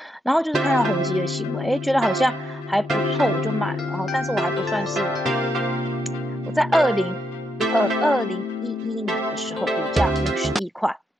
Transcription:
0.54 2.86 D3 medium
0.54 2.86 C4 medium
0.54 2.87 E4 medium
0.54 0.74 F4 loud
0.54 2.87 F4 medium
0.54 0.75 G4 medium
0.54 2.87 G4 medium
0.54 0.75 C5 medium
0.54 0.75 E5 loud
0.85 1.04 F4 medium
0.85 1.04 G4 medium
0.85 1.04 C5 medium
0.85 1.04 E5 medium
2.02 2.22 F4 medium
2.02 2.22 G4 medium
2.02 2.22 C5 medium
2.02 2.22 E5 medium
2.89 5.21 D3 medium
2.89 5.22 C4 medium
2.89 4.35 E4 medium
2.89 3.10 F4 loud
2.89 4.35 F4 medium
2.89 3.10 G4 medium
2.89 4.35 G4 medium
2.89 3.10 C5 medium
2.89 3.10 E5 medium
3.19 3.39 F4 medium
3.19 3.39 G4 medium
3.19 3.39 C5 medium
3.19 3.39 E5 medium
3.79 4.06 F5 medium
4.08 4.36 G5 medium
4.37 4.57 F4 medium
4.37 4.56 F4 medium
4.37 4.57 G4 medium
4.37 4.56 A4 medium
4.37 4.57 C5 medium
4.37 4.57 E5 medium
4.57 4.85 A4 medium
4.57 4.85 C5 medium
4.67 5.22 A5 medium
4.86 4.96 D5 medium
4.96 5.16 F4 medium
4.96 5.16 G4 medium
4.96 5.16 C5 medium
4.96 5.15 D5 medium
4.96 5.16 E5 medium
4.96 5.14 F5 medium
5.15 5.44 E5 medium
5.15 5.43 G5 medium
5.25 7.57 C3 medium
5.25 7.57 A#3 medium
5.25 7.58 D4 medium
5.25 7.58 F4 medium
5.25 5.45 G4 medium
5.25 7.58 G4 medium
5.25 5.45 A#4 medium
5.25 5.45 C5 medium
5.25 5.45 F5 loud
5.55 5.74 G4 medium
5.55 5.74 A#4 medium
5.55 5.75 C5 medium
5.55 5.75 F5 medium
6.72 6.92 G4 medium
6.72 6.92 A#4 medium
6.72 6.92 C5 medium
6.72 6.92 F5 medium
7.60 9.92 A3 medium
7.60 9.92 C4 medium
7.60 9.93 E4 medium
7.60 7.80 G4 medium
7.60 9.93 G4 medium
7.60 7.80 A4 medium
7.60 7.80 C5 medium
7.60 7.81 E5 loud
7.90 8.10 G4 medium
7.90 8.10 A4 medium
7.90 8.10 C5 medium
7.90 8.10 E5 medium
9.08 9.27 G4 medium
9.08 9.28 A4 medium
9.08 9.28 C5 medium
9.08 9.28 E5 medium
9.37 9.56 A4 medium
9.56 9.67 A4 medium
9.56 9.67 C5 medium
9.67 9.86 G4 medium
9.67 9.86 A4 medium
9.67 9.87 C5 medium
9.67 9.85 D5 medium
9.67 9.87 E5 medium
9.86 10.14 A4 soft
9.86 10.14 C5 medium
9.95 10.30 D2 loud
9.95 10.59 C4 medium
9.95 10.59 E4 medium
9.95 10.16 F4 medium
9.95 10.59 F4 medium
9.95 10.16 G4 medium
9.95 10.59 G4 medium
9.95 10.16 C5 medium
9.95 10.16 E5 loud
9.95 kick loud
9.95 closed hi-hat medium
10.16 closed hi-hat soft
10.26 10.45 F4 medium
10.26 10.45 G4 medium
10.26 10.45 C5 medium
10.26 10.46 E5 medium
10.26 closed hi-hat medium
10.44 10.52 D2 medium
10.44 closed hi-hat soft
10.56 snare loud
10.56 closed hi-hat medium

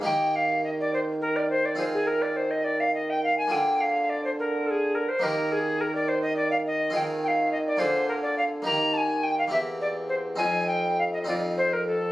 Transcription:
0.01 1.73 A#3 soft
0.01 1.74 D#4 soft
0.01 1.75 G4 soft
0.05 3.48 D#3 medium
0.05 3.48 D#3 soft
0.05 0.37 G5 medium
0.36 0.64 F5 medium
0.64 0.70 D#5 medium
0.81 0.93 D5 medium
0.94 1.00 C5 medium
1.21 1.38 A#4 medium
1.36 1.50 D5 medium
1.50 1.67 C5 medium
1.66 1.78 D5 medium
1.75 3.46 C4 soft
1.75 3.47 F4 soft
1.75 3.48 G#4 soft
1.75 1.85 C5 medium
1.94 2.08 G#4 medium
2.07 2.24 A#4 medium
2.22 2.38 D5 medium
2.37 2.52 C5 medium
2.51 2.66 D#5 medium
2.64 2.82 D5 medium
2.80 2.94 F5 medium
2.95 3.11 D#5 medium
3.10 3.23 G5 medium
3.24 3.37 F5 medium
3.38 3.53 G#5 medium
3.47 5.17 A#3 soft
3.47 5.18 F4 soft
3.47 5.19 G#4 soft
3.52 5.07 D3 medium
3.52 5.19 D3 soft
3.52 3.82 G5 medium
3.81 4.11 F5 medium
4.10 4.24 D5 medium
4.24 4.30 C5 medium
4.39 4.68 A#4 medium
4.66 4.72 A4 medium
4.71 4.96 G#4 medium
4.95 5.10 A#4 medium
5.09 5.25 C5 medium
5.19 6.89 A#3 soft
5.19 6.90 D#4 soft
5.19 6.91 G4 soft
5.24 6.92 D#3 medium
5.24 6.91 D#3 soft
5.24 5.54 A#4 medium
5.52 5.82 G#4 medium
5.81 5.94 A#4 medium
5.95 6.10 D5 medium
6.09 6.22 C5 medium
6.22 6.36 D#5 medium
6.36 6.51 D5 medium
6.51 6.57 F5 medium
6.67 6.95 D#5 medium
6.90 7.76 C4 soft
6.90 7.77 F4 soft
6.90 7.78 G#4 soft
6.94 7.77 D#3 soft
6.94 7.77 D#3 medium
6.94 7.02 G5 medium
7.24 7.51 F5 medium
7.24 7.29 G5 medium
7.52 7.58 D#5 medium
7.67 7.81 D5 medium
7.77 8.65 D3 medium
7.77 8.61 A#3 soft
7.77 8.63 F4 soft
7.77 8.64 G#4 soft
7.77 8.08 C5 medium
7.82 8.63 D3 medium
8.09 8.15 A#4 medium
8.22 8.37 D5 medium
8.38 8.44 F5 medium
8.62 9.47 A#3 soft
8.62 9.49 D#4 soft
8.62 9.50 G4 soft
8.62 8.95 A#5 medium
8.67 9.51 D#3 medium
8.67 9.49 D#3 soft
8.94 8.99 A5 medium
8.98 9.25 G#5 medium
9.23 9.38 G5 medium
9.39 9.45 F5 medium
9.48 10.35 A#3 soft
9.48 10.34 C4 soft
9.48 10.36 G4 soft
9.52 10.36 E2 soft
9.52 10.38 E2 medium
9.52 9.59 E5 medium
9.81 9.88 D5 medium
10.09 10.16 C5 medium
10.36 11.23 C4 soft
10.36 11.24 D#4 soft
10.36 11.24 F4 soft
10.36 10.66 G#5 medium
10.40 11.24 F2 soft
10.40 11.26 F2 medium
10.67 10.97 G5 medium
10.99 11.05 F5 medium
11.13 11.19 D#5 medium
11.24 12.12 F2 medium
11.24 12.12 C4 soft
11.24 12.12 D#4 soft
11.24 12.12 F4 soft
11.24 11.34 D5 medium
11.29 12.12 F2 soft
11.57 11.75 C5 medium
11.73 11.86 A#4 medium
11.87 12.12 A4 medium

